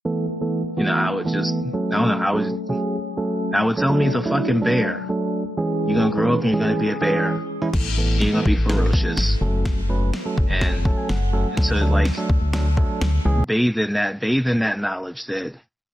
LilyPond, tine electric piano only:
<<
  \new Staff \with { instrumentName = "Tine electric piano" } { \time 4/4 \key a \major \tempo 4 = 125 r1 | r1 | r1 | r1 |
r1 | r2 r8 a''16 gis''16 fis''4 | r1 | }
  \new Staff \with { instrumentName = "Tine electric piano" } { \time 4/4 \key a \major <e a b a'>8 r16 <e a b a'>8 r16 <e a b fis'>8 r8 <e a b a'>8. r16 <fis a cis' a'>8~ | <fis a cis' a'>8 r16 <fis a cis' a'>8 r16 <fis a cis' gis'>8 r8 <fis a cis' a'>8. r8 <fis a cis' a'>16 | <fis a d' a'>8 r16 <fis a d' e'>8 r16 <fis a d' a'>8 r8 <fis a d' a'>8. r16 <e gis cis' gis'>8~ | <e gis cis' gis'>8 r16 <e gis cis' b'>8 r16 <e gis cis' gis'>8 r8 <e gis cis' gis'>8. r8 <e gis cis' e'>16 |
<e b>16 r16 <e a b a'>8 r16 <e a b a'>8 r16 <e a b a'>16 r16 <e a b a'>8 r8 <fis a cis' a'>8~ | <fis a cis' a'>16 r16 <fis a cis' b'>8 r16 <fis a cis' a'>8 r16 <fis a cis' a'>16 r16 <fis a cis' a'>8 r8 <fis a cis' a'>16 r16 | <fis a d' a'>16 r16 <fis a d' a'>8 r16 <fis a d' a'>8 r16 <fis a d' a'>16 r16 <fis a d' a'>8 r8 <e gis cis' gis'>8 | }
>>